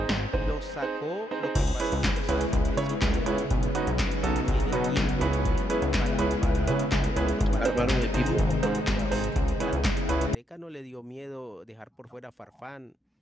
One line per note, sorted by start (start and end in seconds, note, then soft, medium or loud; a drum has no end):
0.00 0.11 C4 medium
0.00 0.11 D#4 medium
0.00 0.11 G#4 medium
0.00 0.11 C5 medium
0.09 0.26 G#1 loud
0.09 snare loud
0.33 0.50 A1 medium
0.33 0.47 C4 medium
0.33 0.47 D#4 medium
0.33 0.47 G#4 medium
0.33 0.47 C5 medium
0.33 kick medium
0.82 0.96 C4 medium
0.82 0.96 D#4 medium
0.82 0.96 G#4 medium
0.82 0.96 C5 medium
1.31 1.38 C4 medium
1.31 1.38 D#4 medium
1.31 1.38 G#4 medium
1.31 1.38 C5 medium
1.43 1.55 C4 medium
1.43 1.55 D#4 medium
1.43 1.55 G#4 medium
1.43 1.55 C5 medium
1.55 1.72 C#2 loud
1.55 7.37 C#3 medium
1.55 3.48 G#3 medium
1.55 7.37 B3 medium
1.55 3.48 E4 medium
1.55 kick loud
1.55 closed hi-hat medium
1.55 crash loud
1.68 closed hi-hat medium
1.80 1.93 C#4 medium
1.80 1.93 E4 medium
1.80 1.93 G#4 medium
1.80 1.93 B4 medium
1.80 closed hi-hat medium
1.92 2.09 C#2 loud
1.92 closed hi-hat soft
2.04 kick loud
2.04 snare loud
2.04 clap loud
2.04 closed hi-hat medium
2.16 closed hi-hat medium
2.29 2.46 C#2 loud
2.29 2.42 C#4 medium
2.29 2.42 E4 medium
2.29 2.42 G#4 medium
2.29 2.42 B4 loud
2.29 closed hi-hat medium
2.41 closed hi-hat medium
2.53 2.70 C#2 loud
2.53 kick loud
2.53 closed hi-hat medium
2.65 closed hi-hat medium
2.77 2.94 C#3 loud
2.77 2.91 C#4 medium
2.77 2.91 E4 medium
2.77 2.91 G#4 medium
2.77 2.91 C#5 medium
2.77 closed hi-hat medium
2.89 closed hi-hat medium
3.02 3.19 C#2 loud
3.02 kick loud
3.02 snare loud
3.02 clap medium
3.02 closed hi-hat medium
3.14 closed hi-hat medium
3.26 3.43 C#2 loud
3.26 3.40 C#4 medium
3.26 3.40 E4 medium
3.26 3.40 G#4 medium
3.26 3.40 B4 medium
3.26 closed hi-hat medium
3.38 closed hi-hat soft
3.50 3.68 B1 loud
3.50 5.20 F#3 medium
3.50 5.20 D#4 medium
3.50 kick loud
3.50 closed hi-hat medium
3.63 closed hi-hat medium
3.75 3.89 C#4 medium
3.75 3.89 D#4 medium
3.75 3.88 F#4 medium
3.75 3.89 B4 medium
3.75 closed hi-hat medium
3.87 4.04 B1 loud
3.87 closed hi-hat soft
3.99 kick loud
3.99 snare loud
3.99 clap loud
3.99 closed hi-hat medium
4.11 closed hi-hat medium
4.23 4.41 B1 loud
4.23 4.37 C#4 medium
4.23 4.37 D#4 medium
4.23 4.37 F#4 medium
4.23 4.37 A4 medium
4.23 closed hi-hat medium
4.36 closed hi-hat medium
4.48 4.65 B1 loud
4.48 kick loud
4.48 closed hi-hat medium
4.60 closed hi-hat medium
4.72 4.89 B2 loud
4.72 4.86 C#4 medium
4.72 4.86 D#4 medium
4.72 4.86 F#4 medium
4.72 4.86 B4 medium
4.72 closed hi-hat medium
4.84 closed hi-hat medium
4.97 5.14 B1 loud
4.97 kick loud
4.97 snare loud
4.97 clap medium
4.97 closed hi-hat medium
5.09 closed hi-hat medium
5.21 5.55 C#2 loud
5.21 7.39 G#3 medium
5.21 5.60 C#4 medium
5.21 5.60 E4 medium
5.21 7.38 E4 loud
5.21 5.60 G#4 medium
5.21 5.60 B4 loud
5.21 closed hi-hat medium
5.33 closed hi-hat soft
5.45 kick loud
5.45 closed hi-hat medium
5.58 closed hi-hat medium
5.70 5.84 C#4 medium
5.70 5.84 E4 medium
5.70 5.84 G#4 medium
5.70 5.84 B4 loud
5.70 closed hi-hat medium
5.82 5.99 C#2 medium
5.82 closed hi-hat soft
5.94 kick loud
5.94 snare loud
5.94 clap loud
5.94 closed hi-hat medium
6.06 closed hi-hat medium
6.19 6.36 C#2 medium
6.19 6.32 C#4 medium
6.19 6.32 E4 medium
6.19 6.32 G#4 medium
6.19 6.32 B4 loud
6.19 closed hi-hat medium
6.31 closed hi-hat medium
6.43 6.69 C#2 loud
6.43 kick loud
6.43 closed hi-hat medium
6.55 closed hi-hat medium
6.67 6.85 C#3 loud
6.67 6.81 C#4 medium
6.67 6.81 E4 medium
6.67 6.81 G#4 medium
6.67 6.81 B4 loud
6.67 closed hi-hat medium
6.79 closed hi-hat medium
6.92 7.09 C#2 loud
6.92 kick loud
6.92 snare loud
6.92 clap medium
6.92 closed hi-hat medium
7.04 closed hi-hat medium
7.16 7.33 C#2 loud
7.16 7.30 C#4 medium
7.16 7.30 E4 medium
7.16 7.30 G#4 medium
7.16 7.30 B4 medium
7.16 closed hi-hat medium
7.28 closed hi-hat soft
7.41 7.58 G#1 loud
7.41 9.34 C3 medium
7.41 9.34 D#3 medium
7.41 9.34 G#3 medium
7.41 9.34 D#4 medium
7.41 kick loud
7.41 closed hi-hat medium
7.53 closed hi-hat medium
7.65 7.79 C4 medium
7.65 7.79 D#4 medium
7.65 7.79 G#4 medium
7.65 7.79 C5 loud
7.65 closed hi-hat medium
7.77 7.94 G#1 medium
7.77 closed hi-hat soft
7.89 kick loud
7.89 snare loud
7.89 clap loud
7.89 closed hi-hat medium
8.02 closed hi-hat medium
8.14 8.31 G#1 loud
8.14 8.28 C4 medium
8.14 8.28 D#4 medium
8.14 8.28 G#4 medium
8.14 8.28 C5 loud
8.14 closed hi-hat medium
8.26 closed hi-hat medium
8.38 8.55 G#1 loud
8.38 kick loud
8.38 closed hi-hat medium
8.50 closed hi-hat medium
8.63 8.80 G#2 loud
8.63 8.76 C4 medium
8.63 8.76 D#4 medium
8.63 8.76 G#4 medium
8.63 8.76 C5 medium
8.63 closed hi-hat medium
8.75 closed hi-hat medium
8.87 9.04 G#1 loud
8.87 kick loud
8.87 snare loud
8.87 clap medium
8.87 closed hi-hat medium
8.99 closed hi-hat medium
9.11 9.29 G#1 medium
9.11 9.25 C4 medium
9.11 9.25 D#4 medium
9.11 9.25 G#4 medium
9.11 9.25 C5 medium
9.11 open hi-hat medium
9.24 closed hi-hat soft
9.36 9.53 C#2 loud
9.36 10.35 C#3 medium
9.36 10.35 G#3 medium
9.36 10.35 B3 medium
9.36 10.35 E4 medium
9.36 kick loud
9.36 closed hi-hat medium
9.48 closed hi-hat medium
9.60 9.74 C#4 medium
9.60 9.74 E4 medium
9.60 9.74 G#4 medium
9.60 9.74 B4 medium
9.60 closed hi-hat medium
9.72 9.90 C#2 medium
9.72 closed hi-hat soft
9.84 kick loud
9.84 snare loud
9.84 clap loud
9.84 closed hi-hat medium
9.97 closed hi-hat medium
10.09 10.26 C#2 loud
10.09 10.23 C#4 medium
10.09 10.23 E4 medium
10.09 10.23 G#4 medium
10.09 10.23 B4 loud
10.09 closed hi-hat medium
10.21 closed hi-hat medium